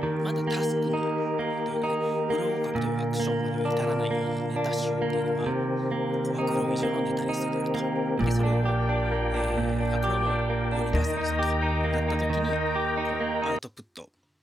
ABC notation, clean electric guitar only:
X:1
M:6/8
L:1/16
Q:3/8=44
K:Bb
V:1 name="Clean electric guitar"
E,2 B,2 E2 B,2 E2 B,2 | B,,2 B,2 D2 B,2 D2 B,2 | C,2 B,2 E2 B,2 E2 B,2 | B,, D G D B, D B,, D G D B, D |
E, E G E B, E E, E G E B, E |]